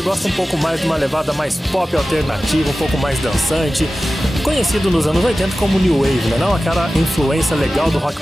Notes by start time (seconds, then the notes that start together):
1.97 B0 B1 F#2 B2, kick, ride
2.19 B0 B1 F#2, kick, ride
2.43 C1 C2 G2 C3, kick, snare, ride
2.65 B0 B1 F#2 B2, kick, ride
2.89 B0 B1 F#2, kick, ride
3.11 C1 C2 G2 C3, kick, ride
3.34 D#1 D#2 A#2 D#3, kick, snare, ride
3.57 B0 B1 F#2, kick, ride
3.79 B0 B1 F#2 B2, kick, ride
4.02 A1 A2 E3 A3, kick, ride
4.24 B0 B1 F#2, kick, snare, ride
4.47 B0 B1 F#2 B2, kick, ride
4.69 F#1 F#2 C#3 F#3, kick, ride
4.92 B0 B1 F#2, kick, ride
5.14 E1 E2 B2 E3, kick, snare, ride
5.37 B0 B1 F#2 B2, kick, ride
5.60 A1 A2 E3 A3, kick, crash
5.82 A1 A2 E3, kick, ride
6.04 A1 A2 E3 A3, kick, snare, ride
6.27 A1 A2 E3 A3, kick, ride
6.49 A1 A2 E3, kick, ride
6.71 A1 A2 E3 A3, kick, ride
6.93 C2 C3 G3 C4, kick, snare, ride
7.16 A1 A2 E3, kick, ride
7.40 A1 A2 E3 A3, kick, ride
7.63 G2 G3 D4 G4, kick, ride
7.85 A1 A2 E3, kick, snare, ride